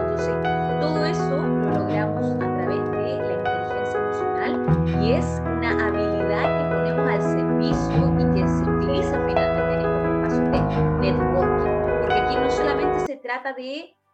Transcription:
0.00 1.63 E2 soft
0.00 1.72 B2 soft
0.00 1.42 B3 soft
0.00 1.19 F#4 soft
0.00 0.11 G#4 soft
0.00 0.37 E5 soft
0.19 0.61 B4 soft
0.45 0.85 F#5 medium
0.69 1.10 B4 soft
0.95 1.35 G#4 soft
1.19 1.59 F#4 soft
1.42 1.68 B3 soft
1.68 4.64 G#2 medium
1.90 2.31 D#3 soft
2.17 2.57 B3 soft
2.41 2.82 F#4 soft
2.67 3.08 G#4 soft
2.93 3.34 D#5 soft
3.20 3.60 B4 soft
3.45 3.85 F#5 medium
3.71 4.10 B4 soft
3.94 4.34 G#4 soft
4.20 4.59 F#4 soft
4.44 4.68 B3 soft
4.68 7.64 E2 medium
4.93 5.33 B2 soft
5.22 5.59 B3 soft
5.45 5.84 E4 soft
5.70 6.09 G#4 soft
5.94 6.33 D#5 soft
6.20 6.59 B4 soft
6.44 6.84 E5 medium
6.71 7.10 B4 medium
6.98 7.36 G#4 soft
7.25 7.61 E4 soft
7.49 7.71 B3 soft
7.71 10.49 A1 medium
7.94 8.32 E2 soft
8.17 8.55 B3 soft
8.42 8.79 E4 soft
8.67 9.03 G#4 soft
8.88 9.25 C#5 soft
9.14 9.50 B4 soft
9.36 9.73 E5 medium
9.58 9.96 B4 soft
9.84 10.20 G#4 soft
10.04 10.42 E4 soft
10.31 10.53 B3 soft
10.53 13.06 G#1 medium
10.76 11.12 D#2 soft
10.98 11.35 B3 soft
11.20 11.57 F#4 soft
11.42 11.79 G#4 medium
11.66 12.03 D#5 soft
11.88 12.25 B4 medium
12.10 12.48 F#5 medium
12.36 12.72 B4 medium
12.57 12.94 G#4 soft
12.83 13.06 F#4 soft

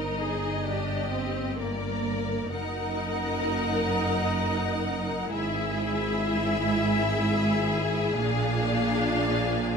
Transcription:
0.00 2.48 G1 soft
0.00 2.49 G2 soft
0.00 0.65 D#4 soft
0.00 0.21 A#4 medium
0.00 1.56 D#5 medium
0.20 0.67 G#4 medium
0.66 1.13 D4 soft
0.66 1.58 G4 soft
1.13 1.58 C4 soft
1.59 2.52 A#3 soft
1.59 2.50 A#4 soft
1.59 2.52 D5 soft
2.51 5.29 F#1 medium
2.51 5.29 F#2 medium
2.51 5.29 D#4 medium
2.51 5.29 A#4 medium
2.51 5.28 F#5 medium
5.32 8.14 G#1 medium
5.32 8.14 G#2 medium
5.32 8.15 E4 medium
5.32 9.77 G#4 medium
5.32 8.18 E5 medium
8.18 9.77 A#1 medium
8.18 9.77 A#2 medium
8.18 9.77 D4 medium
8.18 9.77 F5 medium

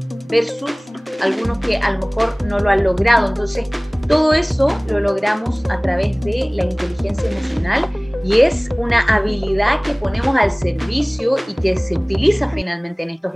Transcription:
0.00 1.06 C3 loud
0.00 0.87 C4 medium
0.00 0.48 C5 medium
0.00 closed hi-hat medium
0.11 0.86 A#3 medium
0.11 closed hi-hat medium
0.21 closed hi-hat medium
0.30 1.45 D#4 medium
0.30 closed hi-hat medium
0.49 1.05 C5 medium
0.49 closed hi-hat medium
0.59 closed hi-hat medium
0.67 snare loud
0.67 clap medium
0.67 closed hi-hat medium
0.78 closed hi-hat medium
0.87 1.45 A#3 medium
0.87 closed hi-hat medium
0.97 closed hi-hat medium
1.06 1.45 C5 loud
1.06 snare medium
1.06 closed hi-hat medium
1.13 snare medium
1.13 closed hi-hat medium
1.19 snare medium
1.19 closed hi-hat soft
1.26 1.45 C4 medium
1.26 snare medium
1.32 snare loud
1.38 snare medium
1.45 2.36 G1 loud
1.45 2.59 G3 medium
1.45 kick loud
1.45 closed hi-hat medium
1.55 closed hi-hat medium
1.63 2.39 B3 medium
1.63 snare medium
1.63 clap medium
1.63 closed hi-hat medium
1.74 closed hi-hat medium
1.83 2.98 G4 medium
1.83 closed hi-hat medium
2.02 2.58 B4 medium
2.02 closed hi-hat medium
2.12 closed hi-hat medium
2.20 snare loud
2.20 clap medium
2.20 closed hi-hat medium
2.31 closed hi-hat medium
2.40 2.59 G1 loud
2.40 3.16 B3 medium
2.40 kick loud
2.40 closed hi-hat medium
2.50 closed hi-hat soft
2.59 2.78 G1 loud
2.59 3.54 B4 medium
2.59 kick loud
2.59 closed hi-hat medium
2.78 2.97 G1 loud
2.78 3.93 F4 medium
2.78 kick medium
2.98 3.89 G1 loud
2.98 4.12 G3 loud
2.98 kick loud
2.98 closed hi-hat medium
3.07 closed hi-hat medium
3.16 3.92 B3 medium
3.16 closed hi-hat medium
3.27 closed hi-hat medium
3.36 4.50 G4 loud
3.36 closed hi-hat medium
3.55 4.11 B4 medium
3.55 closed hi-hat medium
3.65 closed hi-hat medium
3.73 snare loud
3.73 clap medium
3.73 closed hi-hat medium
3.84 closed hi-hat medium
3.93 4.12 G1 loud
3.93 4.50 B3 medium
3.93 kick loud
3.93 closed hi-hat medium
4.03 kick loud
4.03 closed hi-hat medium
4.11 4.50 B4 medium
4.11 kick loud
4.11 snare medium
4.11 clap medium
4.11 closed hi-hat medium
4.31 4.50 G1 loud
4.31 4.50 F4 medium
4.31 kick medium
4.50 5.05 C2 loud
4.50 5.65 C3 medium
4.50 kick loud
4.50 closed hi-hat medium
4.60 closed hi-hat medium
4.69 5.45 A#3 medium
4.69 snare medium
4.69 clap medium
4.69 closed hi-hat medium
4.79 closed hi-hat medium
4.88 6.03 D#4 medium
4.88 closed hi-hat medium
5.08 5.64 C5 medium
5.08 closed hi-hat medium
5.18 closed hi-hat medium
5.26 snare loud
5.26 clap medium
5.26 closed hi-hat medium
5.37 closed hi-hat medium
5.46 5.64 C2 loud
5.46 6.21 A#3 medium
5.46 kick loud
5.46 closed hi-hat medium
5.56 closed hi-hat medium
5.65 5.83 C2 loud
5.65 6.59 C5 medium
5.65 kick loud
5.65 closed hi-hat medium
5.84 6.03 C2 loud
5.84 6.99 C4 medium
5.84 kick medium
6.03 6.58 C2 loud
6.03 7.18 C3 loud
6.03 kick loud
6.03 closed hi-hat medium
6.13 closed hi-hat medium
6.22 6.98 A#3 medium
6.22 closed hi-hat medium
6.32 closed hi-hat medium
6.41 7.56 D#4 medium
6.41 closed hi-hat medium
6.61 6.97 C2 loud
6.61 7.17 C5 medium
6.61 kick medium
6.61 closed hi-hat medium
6.71 closed hi-hat medium
6.79 snare loud
6.79 clap medium
6.79 closed hi-hat medium
6.90 closed hi-hat medium
6.99 7.54 C2 loud
6.99 7.56 A#3 medium
6.99 kick loud
6.99 closed hi-hat medium
7.09 kick loud
7.09 closed hi-hat medium
7.18 7.56 C5 loud
7.18 kick loud
7.18 snare medium
7.18 closed hi-hat medium
7.24 snare medium
7.24 closed hi-hat medium
7.31 snare medium
7.31 closed hi-hat soft
7.37 7.56 C4 medium
7.37 snare medium
7.44 snare loud
7.50 snare medium
7.56 8.48 G1 loud
7.56 8.71 G3 medium
7.56 kick loud
7.75 8.51 B3 medium
7.75 snare medium
7.75 clap medium
7.94 9.09 G4 medium
8.14 8.70 B4 medium
8.32 snare loud
8.32 clap medium
8.52 8.70 G1 loud
8.52 9.27 B3 medium
8.52 kick medium
8.71 8.89 G1 loud
8.71 9.65 B4 medium
8.71 kick loud
8.90 9.08 G1 loud
8.90 10.05 F4 medium
8.90 kick medium
9.09 10.01 G1 loud
9.09 10.24 G3 loud
9.09 kick loud
9.28 10.03 B3 medium
9.47 10.62 G4 loud
9.66 10.22 B4 medium
9.85 snare loud
9.85 clap medium
10.05 10.23 G1 loud
10.05 10.62 B3 medium
10.05 kick medium
10.15 kick loud
10.23 10.62 B4 medium
10.23 kick loud
10.23 snare loud
10.23 clap medium
10.43 10.61 G1 loud
10.43 10.62 F4 medium
10.43 kick medium
10.62 11.17 C2 loud
10.62 11.77 C3 loud
10.62 kick loud
10.80 11.56 A#3 medium
10.80 snare medium
10.80 clap medium
11.00 12.15 D#4 medium
11.19 11.75 C5 medium
11.38 snare loud
11.38 clap medium
11.57 11.76 C2 loud
11.57 12.33 A#3 medium
11.57 kick loud
11.76 11.95 C2 loud
11.76 12.62 C5 medium
11.76 kick loud
11.96 12.14 C2 loud
11.96 12.62 C4 medium
11.96 kick medium
12.15 12.62 C2 loud
12.15 12.62 C3 loud
12.15 kick loud
12.34 12.62 A#3 medium
12.53 12.62 D#4 medium

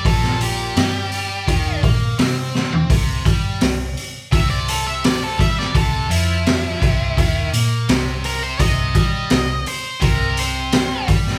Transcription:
0.04 0.72 A#1 medium
0.04 0.75 A#2 medium
0.04 0.40 A4 medium
0.04 kick loud
0.04 open hi-hat medium
0.23 snare soft
0.41 1.80 G4 medium
0.41 open hi-hat medium
0.75 1.44 G2 loud
0.75 1.46 G3 loud
0.75 snare loud
0.75 open hi-hat medium
1.12 open hi-hat soft
1.47 1.81 D#2 medium
1.47 1.82 D#3 loud
1.47 kick medium
1.47 open hi-hat medium
1.83 2.16 A#2 medium
1.83 2.18 A#3 loud
1.83 kick loud
1.83 open hi-hat medium
2.19 2.86 C3 medium
2.19 2.89 C4 loud
2.19 snare loud
2.19 open hi-hat medium
2.55 snare medium
2.72 floor tom medium
2.90 3.23 C2 medium
2.90 3.25 C3 loud
2.90 kick loud
2.90 open hi-hat medium
3.25 3.59 G2 medium
3.25 3.60 G3 loud
3.25 kick loud
3.25 open hi-hat medium
3.61 3.95 C2 medium
3.61 3.90 C3 medium
3.61 snare loud
3.61 open hi-hat medium
3.97 open hi-hat medium
4.32 5.35 C2 medium
4.32 5.38 C3 loud
4.32 4.50 E5 loud
4.32 kick loud
4.32 open hi-hat medium
4.50 4.68 D5 medium
4.68 4.86 A4 medium
4.68 open hi-hat medium
4.87 5.05 E5 medium
5.04 5.22 D5 loud
5.04 snare loud
5.04 open hi-hat medium
5.23 5.40 A4 medium
5.38 5.72 G2 loud
5.38 5.73 G3 loud
5.38 5.59 E5 medium
5.38 kick loud
5.38 open hi-hat medium
5.59 5.75 D5 medium
5.59 snare soft
5.74 6.08 C2 medium
5.74 6.09 C3 loud
5.74 6.10 A4 loud
5.74 kick loud
5.74 open hi-hat medium
6.09 6.77 F2 medium
6.09 6.80 F3 loud
6.09 7.49 E4 loud
6.09 open hi-hat medium
6.46 snare loud
6.46 open hi-hat medium
6.81 7.15 C2 loud
6.81 7.16 C3 loud
6.81 kick loud
6.81 open hi-hat medium
7.17 7.51 D#2 loud
7.17 7.52 D#3 loud
7.17 kick medium
7.17 open hi-hat medium
7.52 7.86 A#2 medium
7.52 7.87 A#3 loud
7.52 open hi-hat medium
7.88 8.56 C2 medium
7.88 8.58 C3 loud
7.88 snare loud
7.88 open hi-hat medium
8.24 8.42 A#4 loud
8.24 open hi-hat medium
8.43 8.61 C5 medium
8.59 8.92 C2 medium
8.59 8.94 C3 loud
8.59 9.64 D#5 medium
8.59 kick loud
8.59 open hi-hat medium
8.95 9.28 G2 medium
8.95 9.30 G3 loud
8.95 kick loud
8.95 open hi-hat medium
9.30 9.64 C2 medium
9.30 9.59 C3 medium
9.30 snare loud
9.30 open hi-hat medium
9.66 10.02 C5 loud
9.66 open hi-hat medium
10.00 11.04 C2 loud
10.00 11.07 C3 loud
10.00 10.37 A#4 medium
10.00 kick loud
10.00 open hi-hat medium
10.37 11.08 C5 loud
10.37 open hi-hat medium
10.72 snare loud
10.72 open hi-hat medium
11.07 11.38 G2 loud
11.07 11.38 G3 loud
11.07 kick loud
11.07 open hi-hat medium
11.26 snare soft

